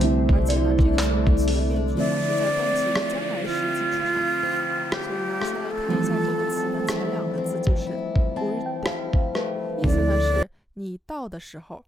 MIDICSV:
0, 0, Header, 1, 9, 480
1, 0, Start_track
1, 0, Key_signature, -1, "minor"
1, 0, Tempo, 983607
1, 962, Time_signature, 4, 2, 24, 8
1, 5089, End_track
2, 0, Start_track
2, 0, Title_t, "Synth bell"
2, 0, Program_c, 0, 98
2, 237, Note_on_c, 0, 74, 65
2, 933, Note_off_c, 0, 74, 0
2, 5089, End_track
3, 0, Start_track
3, 0, Title_t, "Ambient pad"
3, 0, Program_c, 1, 92
3, 0, Note_on_c, 1, 72, 70
3, 0, Note_on_c, 1, 81, 89
3, 3, Note_on_c, 1, 64, 88
3, 3, Note_on_c, 1, 74, 80
3, 941, Note_off_c, 1, 72, 0
3, 943, Note_off_c, 1, 81, 0
3, 953, Note_off_c, 1, 64, 0
3, 953, Note_off_c, 1, 74, 0
3, 5089, End_track
4, 0, Start_track
4, 0, Title_t, "Flute"
4, 0, Program_c, 2, 73
4, 965, Note_on_c, 2, 74, 113
4, 1686, Note_on_c, 2, 65, 95
4, 1694, Note_off_c, 2, 74, 0
4, 2408, Note_on_c, 2, 67, 84
4, 2415, Note_off_c, 2, 65, 0
4, 2786, Note_on_c, 2, 69, 86
4, 2793, Note_off_c, 2, 67, 0
4, 3744, Note_off_c, 2, 69, 0
4, 4810, Note_on_c, 2, 74, 113
4, 5089, Note_off_c, 2, 74, 0
4, 5089, End_track
5, 0, Start_track
5, 0, Title_t, "Steel-string acoustic guitar"
5, 0, Program_c, 3, 25
5, 0, Note_on_c, 3, 53, 86
5, 0, Note_on_c, 3, 57, 64
5, 0, Note_on_c, 3, 60, 61
5, 2, Note_on_c, 3, 48, 87
5, 58, Note_off_c, 3, 53, 0
5, 140, Note_off_c, 3, 60, 0
5, 142, Note_on_c, 3, 62, 62
5, 240, Note_off_c, 3, 57, 0
5, 242, Note_on_c, 3, 57, 65
5, 379, Note_off_c, 3, 62, 0
5, 381, Note_on_c, 3, 62, 61
5, 478, Note_off_c, 3, 57, 0
5, 480, Note_on_c, 3, 57, 61
5, 617, Note_off_c, 3, 62, 0
5, 619, Note_on_c, 3, 62, 63
5, 718, Note_off_c, 3, 57, 0
5, 720, Note_on_c, 3, 57, 62
5, 857, Note_off_c, 3, 62, 0
5, 859, Note_on_c, 3, 62, 62
5, 960, Note_on_c, 3, 50, 75
5, 1018, Note_off_c, 3, 48, 0
5, 1199, Note_off_c, 3, 62, 0
5, 1201, Note_on_c, 3, 60, 55
5, 1439, Note_on_c, 3, 65, 62
5, 1679, Note_off_c, 3, 60, 0
5, 1681, Note_on_c, 3, 60, 59
5, 1919, Note_off_c, 3, 65, 0
5, 1921, Note_on_c, 3, 65, 67
5, 2160, Note_off_c, 3, 60, 0
5, 2162, Note_on_c, 3, 60, 56
5, 2399, Note_off_c, 3, 65, 0
5, 2401, Note_on_c, 3, 65, 63
5, 2428, Note_off_c, 3, 57, 0
5, 2641, Note_on_c, 3, 57, 53
5, 2878, Note_off_c, 3, 50, 0
5, 2880, Note_on_c, 3, 53, 79
5, 3118, Note_off_c, 3, 60, 0
5, 3120, Note_on_c, 3, 60, 60
5, 3357, Note_off_c, 3, 65, 0
5, 3359, Note_on_c, 3, 64, 60
5, 3598, Note_off_c, 3, 60, 0
5, 3600, Note_on_c, 3, 60, 59
5, 3833, Note_off_c, 3, 64, 0
5, 3839, Note_on_c, 3, 64, 62
5, 4079, Note_off_c, 3, 60, 0
5, 4081, Note_on_c, 3, 60, 58
5, 4315, Note_off_c, 3, 64, 0
5, 4321, Note_on_c, 3, 64, 67
5, 4349, Note_off_c, 3, 57, 0
5, 4561, Note_on_c, 3, 57, 56
5, 4799, Note_off_c, 3, 53, 0
5, 4801, Note_on_c, 3, 50, 80
5, 4857, Note_off_c, 3, 64, 0
5, 5039, Note_off_c, 3, 60, 0
5, 5041, Note_on_c, 3, 60, 56
5, 5089, Note_off_c, 3, 50, 0
5, 5089, Note_off_c, 3, 57, 0
5, 5089, Note_off_c, 3, 60, 0
5, 5089, End_track
6, 0, Start_track
6, 0, Title_t, "FM electric piano"
6, 0, Program_c, 4, 5
6, 0, Control_c, 4, 64, 127
6, 0, Note_on_c, 4, 50, 83
6, 1, Note_on_c, 4, 55, 74
6, 7, Note_on_c, 4, 57, 77
6, 9, Control_c, 4, 64, 0
6, 14, Note_on_c, 4, 60, 76
6, 21, Note_on_c, 4, 64, 92
6, 104, Control_c, 4, 64, 127
6, 939, Note_off_c, 4, 50, 0
6, 943, Note_off_c, 4, 55, 0
6, 945, Note_off_c, 4, 57, 0
6, 949, Note_off_c, 4, 60, 0
6, 951, Note_on_c, 4, 50, 61
6, 953, Note_off_c, 4, 64, 0
6, 958, Note_on_c, 4, 53, 53
6, 964, Note_on_c, 4, 57, 54
6, 968, Control_c, 4, 64, 0
6, 970, Note_on_c, 4, 60, 59
6, 978, Note_on_c, 4, 76, 67
6, 1041, Control_c, 4, 64, 127
6, 2857, Note_off_c, 4, 50, 0
6, 2860, Note_off_c, 4, 53, 0
6, 2864, Note_off_c, 4, 57, 0
6, 2866, Note_off_c, 4, 60, 0
6, 2870, Note_off_c, 4, 76, 0
6, 2871, Note_on_c, 4, 53, 66
6, 2878, Note_on_c, 4, 55, 56
6, 2885, Note_on_c, 4, 57, 58
6, 2887, Control_c, 4, 64, 0
6, 2892, Note_on_c, 4, 60, 57
6, 2899, Note_on_c, 4, 52, 68
6, 2966, Control_c, 4, 64, 127
6, 4084, Note_on_c, 4, 81, 71
6, 4213, Note_off_c, 4, 81, 0
6, 4226, Note_on_c, 4, 79, 67
6, 4317, Note_off_c, 4, 79, 0
6, 4326, Note_on_c, 4, 77, 71
6, 4547, Note_off_c, 4, 77, 0
6, 4566, Note_on_c, 4, 71, 67
6, 4777, Note_off_c, 4, 53, 0
6, 4781, Note_off_c, 4, 55, 0
6, 4784, Note_off_c, 4, 57, 0
6, 4787, Note_off_c, 4, 71, 0
6, 4788, Note_off_c, 4, 60, 0
6, 4791, Note_off_c, 4, 52, 0
6, 4792, Note_on_c, 4, 50, 62
6, 4798, Note_on_c, 4, 53, 57
6, 4804, Note_on_c, 4, 57, 57
6, 4809, Control_c, 4, 64, 0
6, 4810, Note_on_c, 4, 60, 59
6, 4818, Note_on_c, 4, 63, 57
6, 4847, Note_off_c, 4, 63, 0
6, 4849, Note_on_c, 4, 64, 67
6, 4903, Control_c, 4, 64, 127
6, 5089, Note_off_c, 4, 50, 0
6, 5089, Note_off_c, 4, 53, 0
6, 5089, Note_off_c, 4, 57, 0
6, 5089, Note_off_c, 4, 60, 0
6, 5089, Note_off_c, 4, 64, 0
6, 5089, End_track
7, 0, Start_track
7, 0, Title_t, "808-style bass"
7, 0, Program_c, 5, 38
7, 0, Note_on_c, 5, 36, 108
7, 133, Note_off_c, 5, 36, 0
7, 142, Note_on_c, 5, 36, 100
7, 372, Note_off_c, 5, 36, 0
7, 385, Note_on_c, 5, 36, 100
7, 614, Note_off_c, 5, 36, 0
7, 619, Note_on_c, 5, 36, 100
7, 947, Note_off_c, 5, 36, 0
7, 4802, Note_on_c, 5, 38, 101
7, 5089, Note_off_c, 5, 38, 0
7, 5089, End_track
8, 0, Start_track
8, 0, Title_t, "Downlifter"
8, 0, Program_c, 6, 103
8, 962, Note_on_c, 6, 60, 77
8, 4802, Note_off_c, 6, 60, 0
8, 5089, End_track
9, 0, Start_track
9, 0, Title_t, "Drums"
9, 6, Note_on_c, 9, 42, 68
9, 55, Note_off_c, 9, 42, 0
9, 142, Note_on_c, 9, 36, 91
9, 191, Note_off_c, 9, 36, 0
9, 244, Note_on_c, 9, 42, 66
9, 293, Note_off_c, 9, 42, 0
9, 384, Note_on_c, 9, 36, 90
9, 433, Note_off_c, 9, 36, 0
9, 480, Note_on_c, 9, 42, 69
9, 482, Note_on_c, 9, 39, 127
9, 529, Note_off_c, 9, 42, 0
9, 531, Note_off_c, 9, 39, 0
9, 618, Note_on_c, 9, 36, 91
9, 667, Note_off_c, 9, 36, 0
9, 721, Note_on_c, 9, 46, 76
9, 769, Note_off_c, 9, 46, 0
9, 1442, Note_on_c, 9, 37, 106
9, 1491, Note_off_c, 9, 37, 0
9, 2401, Note_on_c, 9, 37, 114
9, 2450, Note_off_c, 9, 37, 0
9, 2643, Note_on_c, 9, 37, 62
9, 2691, Note_off_c, 9, 37, 0
9, 3360, Note_on_c, 9, 37, 105
9, 3409, Note_off_c, 9, 37, 0
9, 3742, Note_on_c, 9, 36, 83
9, 3790, Note_off_c, 9, 36, 0
9, 3980, Note_on_c, 9, 36, 79
9, 4029, Note_off_c, 9, 36, 0
9, 4322, Note_on_c, 9, 37, 106
9, 4371, Note_off_c, 9, 37, 0
9, 4457, Note_on_c, 9, 36, 83
9, 4506, Note_off_c, 9, 36, 0
9, 4564, Note_on_c, 9, 37, 63
9, 4612, Note_off_c, 9, 37, 0
9, 4801, Note_on_c, 9, 36, 111
9, 4850, Note_off_c, 9, 36, 0
9, 5089, End_track
0, 0, End_of_file